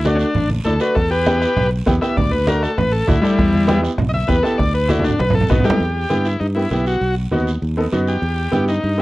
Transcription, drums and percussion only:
0.05 high conga loud
0.05 short guiro medium
0.20 short guiro medium
0.35 high conga soft
0.35 low conga medium
0.35 long guiro medium
0.50 high conga medium
0.65 high conga medium
0.65 short guiro medium
0.80 short guiro medium
0.96 bombo low medium
0.96 bombo rim medium
0.96 high conga soft
0.96 long guiro medium
1.26 bombo rim medium
1.26 high conga loud
1.26 short guiro medium
1.42 bombo rim medium
1.42 short guiro medium
1.57 bombo rim medium
1.57 high conga soft
1.57 low conga medium
1.57 long guiro medium
1.87 bombo low medium
1.87 bombo rim medium
1.87 high conga medium
1.87 short guiro medium
2.02 bombo rim medium
2.02 short guiro medium
2.17 bombo low medium
2.17 bombo rim medium
2.17 high conga soft
2.17 low conga medium
2.17 long guiro medium
2.32 high conga medium
2.47 bombo rim medium
2.47 high conga loud
2.47 short guiro medium
2.63 bombo rim medium
2.63 short guiro medium
2.78 bombo rim medium
2.78 high conga soft
2.78 low conga medium
2.78 long guiro medium
3.08 bombo low medium
3.08 bombo rim medium
3.08 high conga medium
3.08 low conga medium
3.08 short guiro medium
3.23 bombo rim medium
3.23 short guiro medium
3.39 bombo low medium
3.39 bombo rim medium
3.39 long guiro medium
3.53 high conga medium
3.68 bombo rim medium
3.68 high conga loud
3.68 short guiro medium
3.84 bombo rim medium
3.84 short guiro medium
3.98 bombo rim medium
3.98 high conga soft
3.98 low conga medium
3.98 long guiro medium
4.14 high conga medium
4.28 bombo low medium
4.28 bombo rim medium
4.28 high conga medium
4.28 short guiro medium
4.44 bombo rim medium
4.44 short guiro medium
4.59 bombo low medium
4.59 bombo rim medium
4.59 long guiro medium
4.89 bombo rim medium
4.89 high conga medium
4.89 short guiro medium
4.99 high conga loud
5.04 bombo rim medium
5.04 short guiro medium
5.10 low conga medium
5.19 bombo rim medium
5.19 high conga medium
5.19 long guiro medium
5.30 low conga loud
5.41 low conga medium
5.50 bombo low medium
5.50 bombo rim medium
5.50 low conga loud
5.50 short guiro medium
5.60 low conga medium
5.64 bombo rim medium
5.64 short guiro medium
5.70 low conga loud
5.80 high conga soft
5.80 long guiro medium
6.10 high conga medium
6.10 short guiro medium
6.25 short guiro medium
6.41 high conga soft
6.41 long guiro medium
6.71 high conga medium
6.71 short guiro medium
6.86 short guiro medium
7.02 long guiro medium
7.31 high conga medium
7.31 short guiro medium
7.47 short guiro medium
7.62 high conga soft
7.62 long guiro medium
7.93 high conga medium
7.93 short guiro medium
8.08 short guiro medium
8.23 long guiro medium
8.53 high conga medium
8.53 short guiro medium
8.68 short guiro medium
8.84 high conga soft
8.84 long guiro medium

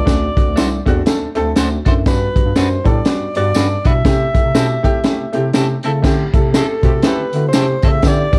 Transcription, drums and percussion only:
0.07 kick loud
0.07 snare loud
0.07 closed hi-hat medium
0.07 tambourine medium
0.37 kick loud
0.37 closed hi-hat medium
0.57 snare loud
0.57 closed hi-hat medium
0.57 tambourine loud
0.86 kick medium
0.86 closed hi-hat medium
1.06 snare loud
1.06 closed hi-hat medium
1.06 tambourine medium
1.35 closed hi-hat medium
1.56 snare loud
1.56 closed hi-hat medium
1.56 tambourine loud
1.86 kick medium
1.86 snare soft
1.86 closed hi-hat medium
2.06 kick loud
2.06 snare loud
2.06 closed hi-hat medium
2.06 tambourine medium
2.36 kick loud
2.36 closed hi-hat medium
2.56 snare medium
2.56 closed hi-hat medium
2.56 tambourine medium
2.85 kick medium
2.85 closed hi-hat medium
3.05 snare loud
3.05 closed hi-hat medium
3.05 tambourine medium
3.35 closed hi-hat medium
3.54 snare loud
3.54 closed hi-hat medium
3.54 tambourine loud
3.85 kick loud
3.85 closed hi-hat medium
4.05 kick loud
4.05 snare loud
4.05 closed hi-hat medium
4.05 tambourine medium
4.35 kick loud
4.35 closed hi-hat medium
4.55 snare loud
4.55 closed hi-hat medium
4.55 tambourine medium
4.84 kick medium
4.84 closed hi-hat medium
5.04 snare loud
5.04 closed hi-hat medium
5.04 tambourine medium
5.33 closed hi-hat medium
5.53 snare loud
5.53 closed hi-hat medium
5.53 tambourine loud
5.83 closed hi-hat medium
6.04 kick loud
6.04 snare loud
6.04 crash medium
6.04 tambourine medium
6.34 kick loud
6.34 closed hi-hat medium
6.54 snare loud
6.54 closed hi-hat medium
6.54 tambourine medium
6.83 kick medium
6.83 closed hi-hat medium
7.03 snare loud
7.03 closed hi-hat medium
7.03 tambourine medium
7.33 closed hi-hat medium
7.53 snare loud
7.53 closed hi-hat medium
7.53 tambourine loud
7.83 kick medium
7.83 snare soft
7.83 closed hi-hat medium
8.02 kick loud
8.02 snare loud
8.02 closed hi-hat medium
8.02 tambourine medium
8.33 kick loud
8.33 closed hi-hat medium

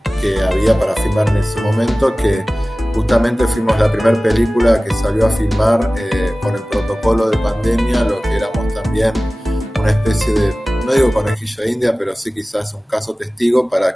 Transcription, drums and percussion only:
0.06 kick loud
0.06 closed hi-hat medium
0.06 crash loud
0.21 closed hi-hat soft
0.36 closed hi-hat medium
0.52 closed hi-hat medium
0.66 snare loud
0.66 closed hi-hat medium
0.82 closed hi-hat medium
0.97 closed hi-hat medium
1.12 closed hi-hat medium
1.27 kick loud
1.27 closed hi-hat medium
1.42 closed hi-hat medium
1.58 closed hi-hat medium
1.72 closed hi-hat medium
1.88 snare loud
1.88 closed hi-hat medium
2.03 closed hi-hat soft
2.18 closed hi-hat medium
2.33 closed hi-hat medium
2.48 kick loud
2.48 closed hi-hat medium
2.64 closed hi-hat soft
2.79 closed hi-hat medium
2.94 closed hi-hat medium
3.09 snare loud
3.09 closed hi-hat medium
3.24 closed hi-hat medium
3.39 closed hi-hat medium
3.54 closed hi-hat medium
3.69 kick loud
3.69 closed hi-hat medium
3.85 closed hi-hat medium
4.00 closed hi-hat medium
4.15 closed hi-hat medium
4.30 snare loud
4.30 closed hi-hat medium
4.45 closed hi-hat soft
4.61 closed hi-hat medium
4.75 closed hi-hat medium
4.91 kick loud
4.91 closed hi-hat medium
5.06 closed hi-hat soft
5.21 closed hi-hat medium
5.36 closed hi-hat medium
5.51 snare loud
5.51 closed hi-hat medium
5.66 closed hi-hat medium
5.82 closed hi-hat medium
5.96 closed hi-hat medium
6.12 kick medium
6.12 closed hi-hat medium
6.27 closed hi-hat medium
6.42 closed hi-hat medium
6.57 closed hi-hat medium
6.72 snare loud
6.72 closed hi-hat medium
6.88 closed hi-hat medium
7.03 closed hi-hat medium
7.18 closed hi-hat medium
7.33 kick loud
7.33 closed hi-hat medium
7.49 closed hi-hat soft
7.64 closed hi-hat medium
7.79 closed hi-hat medium
7.94 snare loud
7.94 closed hi-hat medium
8.09 closed hi-hat medium
8.24 closed hi-hat medium
8.39 closed hi-hat medium
8.54 kick loud
8.54 closed hi-hat medium
8.70 closed hi-hat medium
8.85 kick loud
8.85 closed hi-hat medium
9.00 closed hi-hat medium
9.15 snare loud
9.15 closed hi-hat medium
9.30 closed hi-hat soft
9.45 closed hi-hat medium
9.60 closed hi-hat medium
9.76 kick loud
9.76 closed hi-hat medium
9.91 closed hi-hat soft
10.06 closed hi-hat medium
10.21 closed hi-hat medium
10.36 snare loud
10.36 closed hi-hat medium
10.51 closed hi-hat medium
10.66 closed hi-hat medium
10.81 closed hi-hat medium
10.97 kick medium
10.97 closed hi-hat medium
11.12 closed hi-hat medium
11.27 closed hi-hat medium

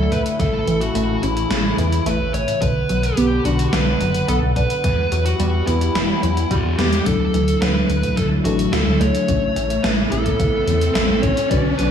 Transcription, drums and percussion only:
0.12 kick medium
0.12 closed hi-hat medium
0.26 closed hi-hat medium
0.40 kick loud
0.40 snare soft
0.40 closed hi-hat medium
0.67 closed hi-hat medium
0.81 closed hi-hat medium
0.95 closed hi-hat medium
1.23 closed hi-hat medium
1.37 closed hi-hat medium
1.51 snare loud
1.51 closed hi-hat medium
1.78 closed hi-hat medium
1.92 closed hi-hat medium
2.06 closed hi-hat medium
2.34 closed hi-hat medium
2.48 closed hi-hat medium
2.62 kick loud
2.62 closed hi-hat medium
2.89 closed hi-hat medium
3.03 closed hi-hat medium
3.17 closed hi-hat medium
3.45 closed hi-hat medium
3.59 closed hi-hat medium
3.73 snare loud
3.73 closed hi-hat medium
4.01 closed hi-hat medium
4.14 closed hi-hat medium
4.28 closed hi-hat medium
4.56 kick medium
4.56 closed hi-hat medium
4.70 closed hi-hat medium
4.84 kick loud
4.84 snare soft
4.84 closed hi-hat medium
5.12 closed hi-hat medium
5.26 closed hi-hat medium
5.40 closed hi-hat loud
5.67 closed hi-hat medium
5.81 closed hi-hat medium
5.95 snare loud
5.95 closed hi-hat medium
6.23 closed hi-hat medium
6.37 closed hi-hat medium
6.51 kick loud
6.51 closed hi-hat medium
6.79 snare medium
6.79 closed hi-hat medium
6.93 closed hi-hat medium
7.06 kick loud
7.06 closed hi-hat medium
7.34 closed hi-hat medium
7.48 closed hi-hat medium
7.62 snare loud
7.62 closed hi-hat loud
7.90 closed hi-hat medium
8.03 kick medium
8.03 closed hi-hat medium
8.17 kick loud
8.17 snare soft
8.17 closed hi-hat medium
8.45 closed hi-hat medium
8.59 closed hi-hat medium
8.73 snare loud
8.73 closed hi-hat loud
9.01 closed hi-hat medium
9.15 closed hi-hat medium
9.28 kick loud
9.28 closed hi-hat loud
9.56 closed hi-hat medium
9.70 closed hi-hat medium
9.84 snare loud
9.84 closed hi-hat medium
10.12 closed hi-hat medium
10.26 kick medium
10.26 closed hi-hat medium
10.40 kick loud
10.40 closed hi-hat loud
10.68 closed hi-hat medium
10.81 closed hi-hat medium
10.95 snare loud
10.95 closed hi-hat medium
11.23 kick loud
11.23 closed hi-hat medium
11.37 closed hi-hat medium
11.51 kick loud
11.51 closed hi-hat loud
11.79 closed hi-hat medium

